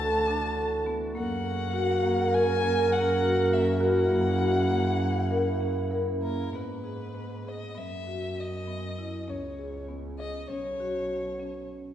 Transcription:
Already playing: D2 E3 D4 F#4 A4 A5
0.00 A4
0.28 D4
0.57 A4
0.86 B3
1.15 F#2 C#3 A#3 A#4 F#5
1.74 F#4
2.03 A#3
2.33 A#4 G#5
2.63 A#3
2.93 F#5
3.21 F#4
3.51 A#3 E5
3.81 E4 F#4 F#5
4.10 A#3
4.40 F#4
4.70 A#3
5.31 A#4
5.61 C#4
5.91 A#4
6.22 A#3 A#4
6.52 G#2 B3 B4
6.84 G#4
7.14 B3
7.45 G#4 D#5
7.75 F#2 B3 E5
8.07 F#4
8.40 D#5
8.67 B3
8.98 E4
9.28 C#2 C#4 C#5
9.59 G#4
9.88 B3
10.19 G#4 D#5
10.49 B1 C#4 C#5
10.80 F#4
11.39 C#4

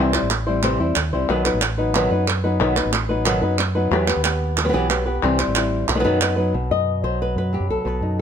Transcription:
Already playing: C2 C3 E3
0.00 G3 C4 E4 C5
0.13 G3 C4 E4 C5, clap
0.22 A1
0.30 muted nylon-string guitar stroke, clap
0.47 G3 C4 E4 C5
0.63 C3 E3 G3 C4 E4 C5, clap
0.79 E2 G3 C4 E4 C5
0.96 D#2, muted nylon-string guitar stroke, clap
1.12 C2 G3 C4 E4 C5
1.29 B1 B2 D#3 F#3 B3 D#4 B4
1.45 F#3 B3 D#4 B4, clap
1.54 A1
1.62 muted nylon-string guitar stroke, clap
1.78 F#3 B3 D#4 B4
1.94 B2 D#3 F#3 B3 D#4 B4, clap
2.11 F#2 F#3 B3 D#4 B4
2.27 muted nylon-string guitar stroke, clap
2.44 F#3 B3 D#4 B4
2.60 B1 B2 D#3 F#3 B3 D#4 B4
2.76 F#3 B3 D#4 B4, clap
2.85 A1
2.93 muted nylon-string guitar stroke, clap
3.09 F#3 B3 D#4 B4
3.25 B2 D#3 F#3 B3 D#4 B4, clap
3.42 F#2 F#3 B3 D#4 B4
3.59 muted nylon-string guitar stroke, clap
3.75 F#3 B3 D#4 B4
3.91 E2 E3 F#3 B3 G4 B4
4.07 B3 G4 B4, clap
4.16 D#2
4.24 B3 G4 B4, clap
4.57 muted nylon-string guitar stroke, clap
4.64 F#3 B3 G4 B4
4.69 F#3 B3 G4 B4
4.73 B1 E3 F#3 B3 G4 B4
4.89 F#3 B3 G4 B4, clap
5.06 B3 G4 B4
5.23 C2 C3 E3 G3 C4 E4 C5
5.39 G3 C4 E4 C5, clap
5.47 A1
5.55 G3 C4 E4 C5, clap
5.88 B1, muted nylon-string guitar stroke, clap
5.95 D#3 F#3 B3 D#4 B4
5.99 D#3 F#3 B3 D#4 B4
6.04 F#2 B2 D#3 F#3 B3 D#4 B4
6.21 F#3 B3 D#4 B4, clap
6.36 F#3 B3 D#4 B4
6.54 B1 B2
6.71 F#2 D#5
7.03 B1 F#3 C5
7.22 B4
7.36 F#2 B4
7.53 F#3 G4
7.60 F#2
7.69 B1 A4
7.85 B1 B2 B4
8.01 F#2 D#4

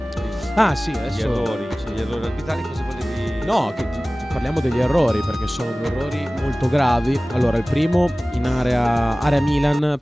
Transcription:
Already playing: C2 F3 G#3 C4 D#4 F4 G4 G#4 D5
0.15 A#1 F3 G#3 A#3 D4 G#4, kick, high agogo, shaker
0.32 shaker
0.42 A#1 F5, open hi-hat, shaker
0.56 F3 G#3 A#3 D4 G#4, cross-stick, high agogo, shaker
0.69 G#5, kick, shaker
0.84 shaker
0.94 A#1 F5, open hi-hat, high agogo, shaker
1.09 mid tom, shaker
1.20 D5, kick, shaker
1.35 shaker
1.45 F3 G#3 A#3 D4 A#4, cross-stick, open hi-hat, high agogo, shaker
1.71 C2 C3 E3 G3 A#3 C4 E4 G4, kick, clap, shaker
1.87 cross-stick, high agogo, shaker
1.98 C2, open hi-hat, shaker
2.12 cross-stick, shaker
2.22 F2 F3 G#3 C4 D#4 G4, kick, high agogo, shaker
2.37 F3 G#3 C4 D#4 A#4, shaker
2.50 F2 A#5, open hi-hat, shaker
2.64 cross-stick, high agogo, shaker
2.75 G#5, kick, shaker
2.91 shaker
3.00 C2 F3 G#3 C4 D#4 G4 D#5, open hi-hat, high agogo, shaker
3.16 mid tom, shaker
3.27 kick, shaker
3.42 cross-stick, shaker
3.53 E5, cross-stick, open hi-hat, high agogo, shaker
3.77 E2 E3 G#3 B3 D#4 F#4 G#4, kick, clap, shaker
3.93 high agogo, shaker
4.04 C2 G5, open hi-hat, shaker
4.19 shaker
4.29 D#2 D#3 G3 A#3 D4 F4 G4, kick, high agogo, shaker
4.46 shaker
4.56 D#2, open hi-hat, shaker
4.70 D#3 G3 A#3 D4 A#4 A#5, cross-stick, high agogo, shaker
4.82 kick, shaker
4.98 shaker
5.08 D#2 D#6, open hi-hat, high agogo, shaker
5.23 mid tom, shaker
5.34 kick, shaker
5.49 shaker
5.58 D#3 G3 A#3 D4 F4 D#5, cross-stick, open hi-hat, high agogo, shaker
5.84 F#2 F#3 A3 C#4 E4 G4, kick, clap, shaker
5.94 G#4
6.00 cross-stick, high agogo, shaker
6.11 F#2 E5, open hi-hat, shaker
6.26 cross-stick, shaker
6.36 F2 F3 G3 C4 D#4 F4 G#4 G#5, kick, high agogo, shaker
6.51 C4 D#4 F4 G4, shaker
6.61 F2 G#4, open hi-hat, shaker
6.78 G#5, cross-stick, high agogo, shaker
6.89 kick, low woodblock, shaker
7.04 shaker
7.14 F2 G3 C4 D#4 F4 A#5, open hi-hat, high agogo, shaker
7.30 G#5, cross-stick, mid tom, shaker
7.41 F3, kick, high tom, shaker
7.56 shaker
7.66 F2 D#5, open hi-hat, mid tom, high agogo, shaker
7.82 shaker
7.93 F2, kick, mid tom, low woodblock, shaker
8.07 mid tom, high agogo, shaker
8.18 D#2 F5, floor tom, open hi-hat, shaker
8.33 C2, floor tom, shaker
8.43 A#1 G#3 A#3 D4 F4 A#4, kick, crash, high agogo
8.60 shaker
8.70 A#1, open hi-hat, shaker
8.84 G#3 A#3 D4 F4 G4 G#5, cross-stick, high agogo, shaker
8.93 G#4, kick, shaker
9.11 shaker
9.22 A#1 A#5, open hi-hat, high agogo, shaker
9.37 mid tom, shaker
9.48 kick, shaker
9.63 shaker
9.72 G#3 A#3 D4 F4 G#4, cross-stick, open hi-hat, high agogo, shaker

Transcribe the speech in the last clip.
anche prima. Ah sì, adesso... gli, errori, sì. gli errori arbitrali, cosa volevi... No, che di- parliamo degli errori perché sono due errori molto gravi. Allora, il primo in area, area Milan,